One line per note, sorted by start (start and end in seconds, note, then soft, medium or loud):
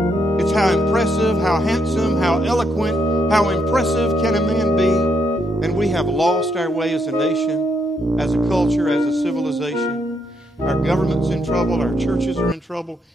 0.00 0.14 F3 medium
0.00 0.11 F4 soft
0.00 0.11 A#4 soft
0.00 0.11 F5 soft
0.12 5.21 D#2 soft
0.12 1.43 G3 medium
0.12 2.42 G4 soft
0.12 1.56 A#4 soft
0.12 2.42 D#5 soft
1.43 1.74 A#3 soft
1.87 2.46 C4 soft
1.87 2.71 A#4 soft
2.74 3.57 A#3 medium
2.74 3.58 G4 soft
2.74 3.60 C#5 soft
2.74 3.58 D#5 soft
3.61 4.47 A#3 medium
3.61 4.47 G4 soft
3.61 4.46 C#5 soft
3.61 4.47 D#5 soft
4.48 5.36 A#3 medium
4.48 5.37 G4 soft
4.48 5.36 C#5 soft
4.48 5.36 D#5 soft
5.38 6.11 G#1 soft
5.38 6.70 F4 medium
6.25 6.42 G#4 soft
6.25 6.41 C5 soft
6.25 6.42 D#5 soft
6.68 7.12 D#4 medium
7.12 7.98 D#4 medium
7.12 7.28 G#4 soft
7.12 7.28 C5 soft
7.12 7.28 D#5 soft
7.99 8.72 A#1 medium
7.99 9.31 D4 medium
8.85 9.02 F4 soft
8.85 9.01 A#4 soft
8.85 9.02 A#4 soft
9.29 9.60 C4 medium
9.71 10.15 A#3 medium
9.71 9.88 F4 soft
9.71 9.87 A#4 soft
9.71 9.89 A#4 soft
10.59 11.33 C2 medium
10.59 11.44 D#3 medium
10.59 10.75 D#4 soft
10.59 10.76 G4 soft
10.59 10.77 D#5 soft
11.47 12.21 A#1 soft
11.47 11.90 A#3 medium
11.47 11.63 G4 soft
11.47 11.63 A#4 soft
11.47 11.63 D#5 soft
11.91 12.35 C4 medium
12.35 12.52 A#1 soft
12.35 12.52 F3 medium
12.35 12.52 G#4 soft
12.35 12.52 A#4 soft
12.35 12.52 D5 soft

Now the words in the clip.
It's how impressive, how handsome, how eloquent, how impressive can a man be. And we have lost our way as a nation, as a culture, as a civilization. Our government's in trouble, our churches are in trouble,